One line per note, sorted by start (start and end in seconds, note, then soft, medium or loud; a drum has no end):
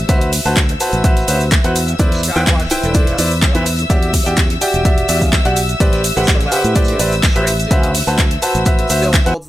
0.00 9.34 E5 medium
0.00 9.34 E6 medium
0.09 0.38 D2 medium
0.09 0.29 F#4 medium
0.09 0.29 B4 medium
0.09 0.29 C5 medium
0.09 0.29 E5 loud
0.09 kick loud
0.09 closed hi-hat medium
0.09 tambourine medium
0.09 cabasa soft
0.09 shaker medium
0.21 closed hi-hat medium
0.21 tambourine soft
0.33 open hi-hat loud
0.33 open hi-hat medium
0.33 tambourine medium
0.33 cabasa medium
0.45 0.74 D2 medium
0.45 0.57 F#4 medium
0.45 0.57 B4 medium
0.45 0.57 C5 medium
0.45 0.57 A5 medium
0.45 closed hi-hat soft
0.45 tambourine soft
0.45 cabasa soft
0.56 kick loud
0.56 snare loud
0.56 clap loud
0.56 closed hi-hat medium
0.56 tambourine medium
0.56 cabasa soft
0.56 shaker medium
0.69 closed hi-hat soft
0.69 closed hi-hat medium
0.80 1.02 F#4 medium
0.80 1.02 B4 medium
0.80 1.02 C5 medium
0.80 1.02 A5 medium
0.80 open hi-hat medium
0.80 tambourine medium
0.80 cabasa medium
0.80 shaker medium
0.92 1.22 A1 loud
0.92 closed hi-hat soft
0.92 tambourine soft
0.92 cabasa soft
1.04 1.25 F#4 medium
1.04 1.25 B4 medium
1.04 1.25 C5 medium
1.04 1.25 E5 medium
1.04 kick loud
1.04 closed hi-hat medium
1.04 tambourine medium
1.04 cabasa soft
1.04 shaker medium
1.17 closed hi-hat medium
1.17 tambourine soft
1.28 1.57 D2 medium
1.28 1.41 F#4 medium
1.28 1.41 B4 medium
1.28 1.41 C5 medium
1.28 1.41 E5 medium
1.28 open hi-hat loud
1.28 tambourine medium
1.28 cabasa medium
1.28 shaker medium
1.40 tambourine soft
1.40 cabasa soft
1.51 kick loud
1.51 snare loud
1.51 clap loud
1.51 closed hi-hat medium
1.51 tambourine medium
1.51 cabasa soft
1.51 shaker loud
1.64 1.93 E2 loud
1.64 1.74 F#4 medium
1.64 1.74 B4 medium
1.64 1.74 C5 medium
1.64 1.74 F#5 loud
1.64 closed hi-hat soft
1.64 closed hi-hat medium
1.76 open hi-hat medium
1.76 tambourine loud
1.76 cabasa medium
1.76 shaker medium
1.88 closed hi-hat soft
1.88 tambourine soft
1.88 cabasa soft
1.99 2.29 E2 loud
1.99 2.19 E4 medium
1.99 2.19 B4 medium
1.99 2.19 C5 medium
1.99 2.19 D5 loud
1.99 kick loud
1.99 closed hi-hat medium
1.99 tambourine medium
1.99 cabasa soft
1.99 shaker medium
2.12 snare soft
2.12 closed hi-hat soft
2.12 tambourine soft
2.23 open hi-hat loud
2.23 tambourine medium
2.23 cabasa medium
2.23 shaker medium
2.35 2.65 E2 medium
2.35 2.47 E4 medium
2.35 2.47 B4 medium
2.35 2.47 C5 medium
2.35 2.47 G5 medium
2.35 snare soft
2.35 tambourine soft
2.35 cabasa soft
2.47 kick loud
2.47 snare loud
2.47 clap loud
2.47 closed hi-hat medium
2.47 tambourine soft
2.47 cabasa soft
2.47 shaker medium
2.60 snare soft
2.60 closed hi-hat medium
2.70 2.92 E4 medium
2.70 2.92 B4 medium
2.70 2.92 C5 medium
2.70 2.92 G5 medium
2.70 open hi-hat loud
2.70 tambourine loud
2.70 cabasa medium
2.70 shaker medium
2.83 3.12 E1 loud
2.83 closed hi-hat soft
2.83 tambourine soft
2.83 cabasa soft
2.94 3.16 E4 medium
2.94 3.16 B4 medium
2.94 3.16 C5 medium
2.94 3.16 D5 medium
2.94 kick loud
2.94 closed hi-hat medium
2.94 tambourine medium
2.94 cabasa soft
2.94 shaker medium
3.07 closed hi-hat soft
3.07 tambourine soft
3.18 3.48 E2 loud
3.18 3.31 E4 medium
3.18 3.31 B4 medium
3.18 3.31 C5 medium
3.18 3.31 D5 medium
3.18 open hi-hat loud
3.18 tambourine loud
3.18 cabasa medium
3.18 shaker medium
3.31 tambourine soft
3.31 cabasa soft
3.42 kick loud
3.42 snare loud
3.42 clap loud
3.42 closed hi-hat medium
3.42 tambourine medium
3.42 cabasa soft
3.42 shaker medium
3.55 3.84 E2 loud
3.55 3.65 E4 medium
3.55 3.65 B4 medium
3.55 3.65 C5 medium
3.55 3.65 E5 medium
3.55 closed hi-hat medium
3.55 closed hi-hat soft
3.66 open hi-hat loud
3.66 tambourine medium
3.66 cabasa medium
3.66 shaker medium
3.79 closed hi-hat soft
3.79 tambourine soft
3.79 cabasa soft
3.90 4.19 E2 medium
3.90 4.10 F#4 medium
3.90 4.10 G4 medium
3.90 4.10 D5 medium
3.90 4.10 E5 loud
3.90 kick loud
3.90 closed hi-hat medium
3.90 tambourine medium
3.90 cabasa soft
3.90 shaker medium
4.02 closed hi-hat soft
4.02 tambourine soft
4.13 kick medium
4.13 open hi-hat medium
4.13 open hi-hat loud
4.13 tambourine loud
4.13 cabasa medium
4.26 4.55 E2 medium
4.26 4.38 F#4 medium
4.26 4.38 G4 medium
4.26 4.38 D5 medium
4.26 4.38 G5 medium
4.26 closed hi-hat soft
4.26 tambourine soft
4.26 cabasa soft
4.37 kick loud
4.37 snare loud
4.37 clap loud
4.37 closed hi-hat medium
4.37 tambourine soft
4.37 cabasa soft
4.37 shaker loud
4.50 closed hi-hat soft
4.61 4.82 F#4 medium
4.61 4.82 G4 medium
4.61 4.82 D5 medium
4.61 4.82 G5 medium
4.61 open hi-hat loud
4.61 tambourine loud
4.61 cabasa medium
4.61 shaker medium
4.74 5.03 E1 loud
4.74 closed hi-hat soft
4.74 tambourine soft
4.74 cabasa soft
4.85 5.06 F#4 medium
4.85 5.06 G4 medium
4.85 5.06 D5 medium
4.85 5.06 E5 loud
4.85 kick loud
4.85 closed hi-hat medium
4.85 tambourine soft
4.85 cabasa soft
4.85 shaker medium
4.98 closed hi-hat soft
4.98 tambourine soft
5.08 5.38 E2 loud
5.08 5.22 F#4 medium
5.08 5.22 G4 medium
5.08 5.22 D5 medium
5.08 5.22 E5 medium
5.08 open hi-hat loud
5.08 tambourine medium
5.08 cabasa medium
5.08 shaker medium
5.21 kick medium
5.21 tambourine soft
5.21 cabasa soft
5.33 kick loud
5.33 snare loud
5.33 clap loud
5.33 closed hi-hat medium
5.33 tambourine medium
5.33 cabasa soft
5.33 shaker medium
5.45 5.74 B1 medium
5.45 5.57 F#4 medium
5.45 5.57 G4 medium
5.45 5.57 D5 medium
5.45 5.57 F#5 loud
5.45 closed hi-hat medium
5.45 closed hi-hat soft
5.45 tambourine soft
5.56 open hi-hat medium
5.56 tambourine medium
5.56 cabasa medium
5.56 shaker medium
5.69 closed hi-hat soft
5.69 tambourine soft
5.69 cabasa soft
5.80 6.10 A1 medium
5.80 6.00 G4 loud
5.80 6.00 B4 medium
5.80 6.00 C5 medium
5.80 6.00 D5 loud
5.80 kick loud
5.80 closed hi-hat medium
5.80 tambourine soft
5.80 cabasa soft
5.80 shaker medium
5.92 snare soft
5.92 closed hi-hat soft
5.92 tambourine soft
6.04 open hi-hat loud
6.04 tambourine medium
6.04 cabasa medium
6.04 shaker medium
6.16 6.46 A1 medium
6.16 6.28 G4 medium
6.16 6.28 B4 medium
6.16 6.28 C5 medium
6.16 6.28 F#5 medium
6.16 snare soft
6.16 tambourine soft
6.16 cabasa soft
6.28 kick loud
6.28 snare loud
6.28 clap loud
6.28 closed hi-hat medium
6.28 tambourine medium
6.28 cabasa soft
6.28 shaker medium
6.41 snare soft
6.41 closed hi-hat soft
6.51 6.73 G4 medium
6.51 6.73 B4 medium
6.51 6.73 C5 medium
6.51 6.73 F#5 medium
6.51 open hi-hat medium
6.51 tambourine medium
6.51 cabasa medium
6.51 shaker medium
6.64 6.93 A2 medium
6.64 closed hi-hat soft
6.64 tambourine soft
6.64 cabasa soft
6.75 6.97 G4 medium
6.75 6.97 B4 medium
6.75 6.97 C5 medium
6.75 6.97 D5 medium
6.75 kick loud
6.75 closed hi-hat medium
6.75 tambourine medium
6.75 cabasa soft
6.75 shaker medium
6.88 closed hi-hat soft
6.88 tambourine soft
6.99 7.29 A1 loud
6.99 7.12 G4 medium
6.99 7.12 B4 medium
6.99 7.12 C5 medium
6.99 7.12 D5 medium
6.99 open hi-hat loud
6.99 tambourine medium
6.99 cabasa medium
6.99 shaker medium
7.12 tambourine soft
7.12 cabasa soft
7.23 kick loud
7.23 snare loud
7.23 clap loud
7.23 closed hi-hat medium
7.23 tambourine soft
7.23 cabasa soft
7.23 shaker medium
7.36 7.65 A1 loud
7.36 7.47 G4 medium
7.36 7.47 B4 medium
7.36 7.47 C5 medium
7.36 7.47 E5 loud
7.36 closed hi-hat soft
7.36 closed hi-hat medium
7.47 open hi-hat loud
7.47 tambourine medium
7.47 cabasa medium
7.47 shaker medium
7.60 closed hi-hat soft
7.60 tambourine soft
7.60 cabasa soft
7.71 8.00 D2 medium
7.71 7.91 F#4 medium
7.71 7.91 B4 medium
7.71 7.91 C5 medium
7.71 7.91 E5 loud
7.71 kick loud
7.71 closed hi-hat medium
7.71 tambourine soft
7.71 cabasa soft
7.71 shaker medium
7.83 closed hi-hat medium
7.83 tambourine soft
7.94 open hi-hat medium
7.94 open hi-hat loud
7.94 tambourine medium
7.94 cabasa medium
8.07 8.36 D2 medium
8.07 8.19 F#4 medium
8.07 8.19 B4 medium
8.07 8.19 C5 medium
8.07 8.19 A5 medium
8.07 closed hi-hat soft
8.07 tambourine soft
8.07 cabasa soft
8.18 kick loud
8.18 snare loud
8.18 clap loud
8.18 closed hi-hat medium
8.18 tambourine soft
8.18 cabasa soft
8.18 shaker medium
8.31 closed hi-hat soft
8.31 closed hi-hat medium
8.42 8.63 F#4 medium
8.42 8.63 B4 medium
8.42 8.63 C5 medium
8.42 8.63 A5 medium
8.42 open hi-hat medium
8.42 tambourine medium
8.42 cabasa medium
8.42 shaker medium
8.55 8.84 A1 loud
8.55 closed hi-hat soft
8.55 tambourine soft
8.55 cabasa soft
8.66 8.87 F#4 medium
8.66 8.87 B4 medium
8.66 8.87 C5 medium
8.66 8.87 E5 loud
8.66 kick loud
8.66 closed hi-hat medium
8.66 tambourine medium
8.66 cabasa soft
8.66 shaker medium
8.79 closed hi-hat medium
8.79 tambourine soft
8.90 9.19 D2 medium
8.90 9.03 F#4 medium
8.90 9.03 B4 medium
8.90 9.03 C5 medium
8.90 9.03 E5 medium
8.90 open hi-hat loud
8.90 tambourine medium
8.90 cabasa medium
8.90 shaker medium
9.02 tambourine soft
9.02 cabasa soft
9.13 kick loud
9.13 snare loud
9.13 clap loud
9.13 closed hi-hat medium
9.13 tambourine soft
9.13 cabasa soft
9.13 shaker medium
9.26 9.34 E2 loud
9.26 9.34 F#4 medium
9.26 9.34 B4 medium
9.26 9.34 C5 medium
9.26 9.34 F#5 loud
9.26 closed hi-hat medium
9.26 closed hi-hat soft